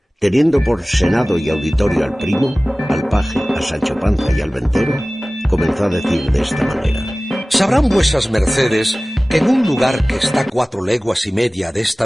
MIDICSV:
0, 0, Header, 1, 3, 480
1, 0, Start_track
1, 0, Tempo, 465116
1, 589, Time_signature, 4, 2, 24, 8
1, 10835, End_track
2, 0, Start_track
2, 0, Title_t, "Tonewheel organ"
2, 0, Program_c, 0, 16
2, 588, Note_on_c, 0, 50, 71
2, 702, Note_off_c, 0, 50, 0
2, 1068, Note_on_c, 0, 50, 90
2, 1188, Note_off_c, 0, 50, 0
2, 1201, Note_on_c, 0, 50, 66
2, 1291, Note_off_c, 0, 50, 0
2, 1308, Note_on_c, 0, 57, 69
2, 1778, Note_off_c, 0, 57, 0
2, 1925, Note_on_c, 0, 50, 68
2, 2013, Note_off_c, 0, 50, 0
2, 2268, Note_on_c, 0, 57, 67
2, 2498, Note_off_c, 0, 57, 0
2, 2509, Note_on_c, 0, 60, 74
2, 2622, Note_off_c, 0, 60, 0
2, 2643, Note_on_c, 0, 48, 68
2, 2732, Note_off_c, 0, 48, 0
2, 2883, Note_on_c, 0, 50, 65
2, 2972, Note_off_c, 0, 50, 0
2, 2988, Note_on_c, 0, 50, 76
2, 3102, Note_off_c, 0, 50, 0
2, 3228, Note_on_c, 0, 57, 67
2, 3698, Note_off_c, 0, 57, 0
2, 4322, Note_on_c, 0, 62, 69
2, 4412, Note_off_c, 0, 62, 0
2, 4428, Note_on_c, 0, 50, 73
2, 4542, Note_off_c, 0, 50, 0
2, 4904, Note_on_c, 0, 50, 93
2, 5028, Note_off_c, 0, 50, 0
2, 5041, Note_on_c, 0, 50, 70
2, 5131, Note_off_c, 0, 50, 0
2, 5146, Note_on_c, 0, 57, 71
2, 5617, Note_off_c, 0, 57, 0
2, 5761, Note_on_c, 0, 50, 70
2, 5851, Note_off_c, 0, 50, 0
2, 6107, Note_on_c, 0, 57, 70
2, 6338, Note_off_c, 0, 57, 0
2, 6348, Note_on_c, 0, 60, 77
2, 6462, Note_off_c, 0, 60, 0
2, 6483, Note_on_c, 0, 48, 68
2, 6572, Note_off_c, 0, 48, 0
2, 6721, Note_on_c, 0, 50, 69
2, 6811, Note_off_c, 0, 50, 0
2, 6824, Note_on_c, 0, 50, 74
2, 6940, Note_off_c, 0, 50, 0
2, 7064, Note_on_c, 0, 57, 69
2, 7536, Note_off_c, 0, 57, 0
2, 7545, Note_on_c, 0, 55, 69
2, 7661, Note_off_c, 0, 55, 0
2, 7919, Note_on_c, 0, 48, 69
2, 8010, Note_off_c, 0, 48, 0
2, 8160, Note_on_c, 0, 62, 67
2, 8251, Note_off_c, 0, 62, 0
2, 8267, Note_on_c, 0, 50, 73
2, 8381, Note_off_c, 0, 50, 0
2, 8746, Note_on_c, 0, 50, 92
2, 8869, Note_off_c, 0, 50, 0
2, 8882, Note_on_c, 0, 50, 65
2, 8972, Note_off_c, 0, 50, 0
2, 8990, Note_on_c, 0, 57, 69
2, 9459, Note_off_c, 0, 57, 0
2, 9602, Note_on_c, 0, 50, 68
2, 9692, Note_off_c, 0, 50, 0
2, 9948, Note_on_c, 0, 57, 69
2, 10178, Note_off_c, 0, 57, 0
2, 10189, Note_on_c, 0, 60, 72
2, 10302, Note_off_c, 0, 60, 0
2, 10325, Note_on_c, 0, 48, 70
2, 10413, Note_off_c, 0, 48, 0
2, 10565, Note_on_c, 0, 50, 65
2, 10653, Note_off_c, 0, 50, 0
2, 10671, Note_on_c, 0, 50, 76
2, 10784, Note_off_c, 0, 50, 0
2, 10835, End_track
3, 0, Start_track
3, 0, Title_t, "Drums"
3, 589, Note_on_c, 9, 36, 98
3, 590, Note_on_c, 9, 42, 73
3, 692, Note_off_c, 9, 36, 0
3, 693, Note_off_c, 9, 42, 0
3, 720, Note_on_c, 9, 42, 39
3, 823, Note_off_c, 9, 42, 0
3, 830, Note_on_c, 9, 42, 60
3, 934, Note_off_c, 9, 42, 0
3, 965, Note_on_c, 9, 36, 91
3, 1065, Note_on_c, 9, 42, 81
3, 1069, Note_off_c, 9, 36, 0
3, 1071, Note_on_c, 9, 38, 108
3, 1169, Note_off_c, 9, 42, 0
3, 1174, Note_off_c, 9, 38, 0
3, 1205, Note_on_c, 9, 38, 37
3, 1309, Note_off_c, 9, 38, 0
3, 1310, Note_on_c, 9, 42, 63
3, 1413, Note_off_c, 9, 42, 0
3, 1552, Note_on_c, 9, 42, 75
3, 1655, Note_off_c, 9, 42, 0
3, 1786, Note_on_c, 9, 36, 83
3, 1796, Note_on_c, 9, 42, 59
3, 1889, Note_off_c, 9, 36, 0
3, 1899, Note_off_c, 9, 42, 0
3, 1923, Note_on_c, 9, 38, 37
3, 2016, Note_on_c, 9, 42, 81
3, 2026, Note_off_c, 9, 38, 0
3, 2027, Note_on_c, 9, 38, 97
3, 2120, Note_off_c, 9, 42, 0
3, 2130, Note_off_c, 9, 38, 0
3, 2166, Note_on_c, 9, 38, 35
3, 2269, Note_off_c, 9, 38, 0
3, 2274, Note_on_c, 9, 42, 60
3, 2377, Note_off_c, 9, 42, 0
3, 2402, Note_on_c, 9, 38, 51
3, 2505, Note_off_c, 9, 38, 0
3, 2507, Note_on_c, 9, 46, 70
3, 2610, Note_off_c, 9, 46, 0
3, 2645, Note_on_c, 9, 36, 80
3, 2745, Note_on_c, 9, 38, 43
3, 2746, Note_on_c, 9, 42, 67
3, 2749, Note_off_c, 9, 36, 0
3, 2848, Note_off_c, 9, 38, 0
3, 2849, Note_off_c, 9, 42, 0
3, 2879, Note_on_c, 9, 38, 34
3, 2981, Note_on_c, 9, 42, 77
3, 2982, Note_off_c, 9, 38, 0
3, 2989, Note_on_c, 9, 38, 103
3, 3084, Note_off_c, 9, 42, 0
3, 3093, Note_off_c, 9, 38, 0
3, 3123, Note_on_c, 9, 38, 51
3, 3226, Note_off_c, 9, 38, 0
3, 3226, Note_on_c, 9, 36, 94
3, 3226, Note_on_c, 9, 42, 60
3, 3329, Note_off_c, 9, 36, 0
3, 3329, Note_off_c, 9, 42, 0
3, 3459, Note_on_c, 9, 42, 65
3, 3468, Note_on_c, 9, 38, 87
3, 3562, Note_off_c, 9, 42, 0
3, 3572, Note_off_c, 9, 38, 0
3, 3599, Note_on_c, 9, 42, 75
3, 3604, Note_on_c, 9, 38, 103
3, 3702, Note_off_c, 9, 42, 0
3, 3704, Note_on_c, 9, 42, 58
3, 3707, Note_off_c, 9, 38, 0
3, 3714, Note_on_c, 9, 38, 44
3, 3807, Note_off_c, 9, 42, 0
3, 3817, Note_off_c, 9, 38, 0
3, 3946, Note_on_c, 9, 38, 109
3, 3948, Note_on_c, 9, 42, 81
3, 4050, Note_off_c, 9, 38, 0
3, 4051, Note_off_c, 9, 42, 0
3, 4080, Note_on_c, 9, 38, 46
3, 4183, Note_off_c, 9, 38, 0
3, 4190, Note_on_c, 9, 36, 96
3, 4190, Note_on_c, 9, 42, 61
3, 4293, Note_off_c, 9, 36, 0
3, 4293, Note_off_c, 9, 42, 0
3, 4320, Note_on_c, 9, 38, 49
3, 4420, Note_on_c, 9, 36, 98
3, 4423, Note_off_c, 9, 38, 0
3, 4429, Note_on_c, 9, 42, 74
3, 4524, Note_off_c, 9, 36, 0
3, 4532, Note_off_c, 9, 42, 0
3, 4563, Note_on_c, 9, 42, 43
3, 4665, Note_off_c, 9, 42, 0
3, 4665, Note_on_c, 9, 42, 65
3, 4768, Note_off_c, 9, 42, 0
3, 4800, Note_on_c, 9, 36, 81
3, 4902, Note_on_c, 9, 38, 100
3, 4903, Note_off_c, 9, 36, 0
3, 4904, Note_on_c, 9, 42, 83
3, 5005, Note_off_c, 9, 38, 0
3, 5007, Note_off_c, 9, 42, 0
3, 5050, Note_on_c, 9, 38, 39
3, 5145, Note_on_c, 9, 42, 58
3, 5153, Note_off_c, 9, 38, 0
3, 5248, Note_off_c, 9, 42, 0
3, 5388, Note_on_c, 9, 42, 84
3, 5491, Note_off_c, 9, 42, 0
3, 5624, Note_on_c, 9, 36, 79
3, 5625, Note_on_c, 9, 42, 64
3, 5727, Note_off_c, 9, 36, 0
3, 5728, Note_off_c, 9, 42, 0
3, 5763, Note_on_c, 9, 38, 34
3, 5866, Note_off_c, 9, 38, 0
3, 5868, Note_on_c, 9, 38, 110
3, 5868, Note_on_c, 9, 42, 78
3, 5971, Note_off_c, 9, 38, 0
3, 5971, Note_off_c, 9, 42, 0
3, 5997, Note_on_c, 9, 38, 35
3, 6100, Note_off_c, 9, 38, 0
3, 6104, Note_on_c, 9, 42, 59
3, 6207, Note_off_c, 9, 42, 0
3, 6238, Note_on_c, 9, 38, 45
3, 6341, Note_off_c, 9, 38, 0
3, 6349, Note_on_c, 9, 46, 72
3, 6453, Note_off_c, 9, 46, 0
3, 6485, Note_on_c, 9, 36, 90
3, 6581, Note_on_c, 9, 42, 67
3, 6587, Note_on_c, 9, 38, 42
3, 6588, Note_off_c, 9, 36, 0
3, 6685, Note_off_c, 9, 42, 0
3, 6691, Note_off_c, 9, 38, 0
3, 6717, Note_on_c, 9, 38, 34
3, 6820, Note_on_c, 9, 42, 81
3, 6821, Note_off_c, 9, 38, 0
3, 6828, Note_on_c, 9, 38, 102
3, 6923, Note_off_c, 9, 42, 0
3, 6931, Note_off_c, 9, 38, 0
3, 6957, Note_on_c, 9, 38, 52
3, 7060, Note_off_c, 9, 38, 0
3, 7062, Note_on_c, 9, 42, 61
3, 7068, Note_on_c, 9, 36, 85
3, 7165, Note_off_c, 9, 42, 0
3, 7172, Note_off_c, 9, 36, 0
3, 7299, Note_on_c, 9, 42, 72
3, 7402, Note_off_c, 9, 42, 0
3, 7540, Note_on_c, 9, 38, 41
3, 7544, Note_on_c, 9, 42, 61
3, 7643, Note_off_c, 9, 38, 0
3, 7647, Note_off_c, 9, 42, 0
3, 7784, Note_on_c, 9, 38, 102
3, 7787, Note_on_c, 9, 42, 76
3, 7887, Note_off_c, 9, 38, 0
3, 7890, Note_off_c, 9, 42, 0
3, 7920, Note_on_c, 9, 38, 45
3, 8023, Note_off_c, 9, 38, 0
3, 8023, Note_on_c, 9, 42, 57
3, 8025, Note_on_c, 9, 36, 89
3, 8127, Note_off_c, 9, 42, 0
3, 8128, Note_off_c, 9, 36, 0
3, 8158, Note_on_c, 9, 38, 47
3, 8256, Note_on_c, 9, 42, 83
3, 8261, Note_off_c, 9, 38, 0
3, 8265, Note_on_c, 9, 36, 92
3, 8359, Note_off_c, 9, 42, 0
3, 8368, Note_off_c, 9, 36, 0
3, 8397, Note_on_c, 9, 42, 40
3, 8501, Note_off_c, 9, 42, 0
3, 8511, Note_on_c, 9, 42, 67
3, 8614, Note_off_c, 9, 42, 0
3, 8647, Note_on_c, 9, 36, 78
3, 8743, Note_on_c, 9, 38, 98
3, 8745, Note_on_c, 9, 42, 78
3, 8751, Note_off_c, 9, 36, 0
3, 8846, Note_off_c, 9, 38, 0
3, 8848, Note_off_c, 9, 42, 0
3, 8883, Note_on_c, 9, 38, 38
3, 8983, Note_on_c, 9, 42, 62
3, 8986, Note_off_c, 9, 38, 0
3, 9086, Note_off_c, 9, 42, 0
3, 9224, Note_on_c, 9, 42, 81
3, 9327, Note_off_c, 9, 42, 0
3, 9464, Note_on_c, 9, 36, 84
3, 9467, Note_on_c, 9, 42, 61
3, 9567, Note_off_c, 9, 36, 0
3, 9570, Note_off_c, 9, 42, 0
3, 9601, Note_on_c, 9, 38, 39
3, 9700, Note_on_c, 9, 42, 72
3, 9705, Note_off_c, 9, 38, 0
3, 9713, Note_on_c, 9, 38, 103
3, 9803, Note_off_c, 9, 42, 0
3, 9816, Note_off_c, 9, 38, 0
3, 9837, Note_on_c, 9, 38, 40
3, 9940, Note_off_c, 9, 38, 0
3, 9954, Note_on_c, 9, 42, 60
3, 10058, Note_off_c, 9, 42, 0
3, 10085, Note_on_c, 9, 38, 45
3, 10188, Note_off_c, 9, 38, 0
3, 10190, Note_on_c, 9, 46, 75
3, 10293, Note_off_c, 9, 46, 0
3, 10319, Note_on_c, 9, 36, 92
3, 10422, Note_off_c, 9, 36, 0
3, 10423, Note_on_c, 9, 38, 39
3, 10426, Note_on_c, 9, 42, 63
3, 10526, Note_off_c, 9, 38, 0
3, 10529, Note_off_c, 9, 42, 0
3, 10561, Note_on_c, 9, 38, 38
3, 10664, Note_off_c, 9, 38, 0
3, 10670, Note_on_c, 9, 38, 110
3, 10671, Note_on_c, 9, 42, 79
3, 10774, Note_off_c, 9, 38, 0
3, 10774, Note_off_c, 9, 42, 0
3, 10799, Note_on_c, 9, 38, 54
3, 10835, Note_off_c, 9, 38, 0
3, 10835, End_track
0, 0, End_of_file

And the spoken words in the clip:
teniendo por senado y auditorio al primo, al paje, a Sancho Panza y al ventero, comenzó a decir de esta manera. Sabrán vuesas mercedes que en un lugar que está cuatro leguas y media de esta